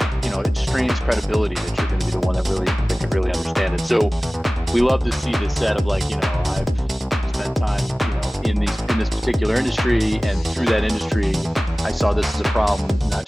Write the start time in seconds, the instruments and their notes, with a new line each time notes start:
0.01 kick, clap, closed hi-hat, shaker
0.12 analog synth bass C2, closed hi-hat
0.23 analog synth bass C2, open hi-hat, shaker
0.34 analog synth bass C2, closed hi-hat, shaker
0.45 kick, closed hi-hat, shaker
0.56 analog synth bass C2, open hi-hat
0.67 analog synth bass C2, open hi-hat, mid tom, shaker
0.78 analog synth bass C2, closed hi-hat, shaker
0.89 kick, clap, closed hi-hat, shaker
1.01 analog synth bass C2, closed hi-hat
1.12 analog synth bass C2, open hi-hat, shaker
1.23 analog synth bass G1, closed hi-hat, shaker
1.34 kick, closed hi-hat, shaker
1.45 analog synth bass A1, closed hi-hat
1.56 analog synth bass A1, clap, open hi-hat, shaker
1.67 analog synth bass A1, closed hi-hat, shaker
1.78 kick, clap, closed hi-hat, shaker
1.89 analog synth bass A1, closed hi-hat
2.01 analog synth bass A1, open hi-hat, mid tom, shaker
2.12 analog synth bass A1, shaker
2.23 kick, closed hi-hat, shaker
2.34 analog synth bass A1, open hi-hat, mid tom
2.45 analog synth bass G1, open hi-hat, shaker
2.56 analog synth bass A1, closed hi-hat, shaker
2.67 kick, clap, closed hi-hat, shaker
2.78 analog synth bass A1, closed hi-hat, mid tom
2.89 analog synth bass A1, open hi-hat, shaker
3.01 analog synth bass A1, closed hi-hat, mid tom, shaker
3.12 kick, closed hi-hat, shaker
3.23 analog synth bass E2, closed hi-hat
3.34 analog synth bass E2, open hi-hat, shaker
3.45 analog synth bass E2, closed hi-hat, shaker
3.56 kick, clap, closed hi-hat, shaker
3.67 analog synth bass E2, closed hi-hat
3.78 analog synth bass E2, open hi-hat, shaker
3.89 analog synth bass E2, closed hi-hat, shaker
4.01 kick, closed hi-hat, shaker
4.12 analog synth bass E2, open hi-hat
4.23 analog synth bass E2, open hi-hat, mid tom, shaker
4.34 analog synth bass E2, closed hi-hat, shaker
4.45 kick, clap, closed hi-hat, shaker
4.56 analog synth bass E2, closed hi-hat
4.67 analog synth bass E2, open hi-hat, shaker
4.78 analog synth bass E1, closed hi-hat, shaker
4.89 kick, closed hi-hat, shaker
5.01 analog synth bass D2, closed hi-hat
5.12 analog synth bass D2, clap, open hi-hat, shaker
5.23 analog synth bass D2, shaker
5.34 kick, clap, closed hi-hat, shaker
5.45 analog synth bass D2, closed hi-hat
5.56 analog synth bass D2, open hi-hat, shaker
5.67 analog synth bass D2, closed hi-hat, shaker
5.78 kick, closed hi-hat, shaker
5.89 analog synth bass D2, open hi-hat, mid tom
6.01 analog synth bass D2, open hi-hat, shaker
6.12 analog synth bass D2, closed hi-hat, shaker
6.23 kick, clap, closed hi-hat, shaker
6.34 analog synth bass D2, closed hi-hat, mid tom
6.45 analog synth bass D2, open hi-hat, shaker
6.56 analog synth bass D1, closed hi-hat, mid tom, shaker
6.67 kick, closed hi-hat, shaker
6.78 analog synth bass C2, closed hi-hat
6.89 analog synth bass C2, open hi-hat, shaker
7.01 analog synth bass C2, closed hi-hat, shaker
7.12 kick, clap, closed hi-hat, shaker
7.23 analog synth bass C2, closed hi-hat
7.34 analog synth bass C2, open hi-hat, shaker
7.45 analog synth bass C2, closed hi-hat, shaker
7.56 kick, closed hi-hat, shaker
7.67 analog synth bass C2, open hi-hat
7.78 analog synth bass C2, open hi-hat, mid tom, shaker
7.89 analog synth bass C2, closed hi-hat, shaker
8.01 kick, clap, closed hi-hat, shaker
8.12 analog synth bass C2, closed hi-hat
8.23 analog synth bass C2, open hi-hat, shaker
8.34 analog synth bass G1, closed hi-hat, shaker
8.45 kick, closed hi-hat, shaker
8.56 analog synth bass A1, closed hi-hat
8.67 analog synth bass A1, clap, open hi-hat, shaker
8.78 analog synth bass A1, closed hi-hat, shaker
8.89 kick, clap, closed hi-hat, shaker
9.01 analog synth bass A1, closed hi-hat
9.12 analog synth bass A1, open hi-hat, shaker
9.23 analog synth bass A1, closed hi-hat, shaker
9.34 kick, closed hi-hat, shaker
9.45 analog synth bass A1, open hi-hat, mid tom
9.56 analog synth bass A2, open hi-hat, shaker
9.67 analog synth bass A1, closed hi-hat, shaker
9.78 kick, clap, closed hi-hat, shaker
9.89 analog synth bass A1, closed hi-hat, mid tom
10.01 analog synth bass A1, open hi-hat, shaker
10.12 analog synth bass A1, closed hi-hat, mid tom, shaker
10.23 kick, closed hi-hat, crash, ride, shaker
10.34 analog synth bass E2, closed hi-hat
10.45 analog synth bass E2, open hi-hat, ride, shaker
10.56 analog synth bass E2, closed hi-hat, shaker
10.67 kick, clap, closed hi-hat, ride, shaker
10.78 analog synth bass E2, closed hi-hat
10.89 analog synth bass E2, open hi-hat, ride, shaker
11.01 analog synth bass E2, closed hi-hat, shaker
11.12 kick, closed hi-hat, ride, shaker
11.23 analog synth bass E2, open hi-hat
11.34 analog synth bass E2, open hi-hat, mid tom, ride, shaker
11.45 analog synth bass E2, closed hi-hat, shaker
11.56 kick, clap, closed hi-hat, ride, shaker
11.67 analog synth bass E2, closed hi-hat
11.78 analog synth bass E2, open hi-hat, ride, shaker
11.89 analog synth bass E1, closed hi-hat, shaker
12.01 kick, closed hi-hat, ride, shaker
12.12 analog synth bass D2, closed hi-hat
12.23 analog synth bass D2, clap, open hi-hat, ride, shaker
12.34 analog synth bass D2, closed hi-hat, shaker
12.45 kick, clap, closed hi-hat, ride, shaker
12.56 analog synth bass D2, closed hi-hat
12.67 analog synth bass D2, open hi-hat, ride, shaker
12.78 analog synth bass D2, closed hi-hat, shaker
12.89 kick, closed hi-hat, ride, shaker
13.01 analog synth bass D2, open hi-hat, mid tom
13.12 analog synth bass D2, open hi-hat, ride, shaker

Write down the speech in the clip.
you know it strains credibility that you're going to be the one that really that can really understand it. So we love to see the set of like you know i've spent time you know in these in this particular industry and through that industry i saw this as a problem and i've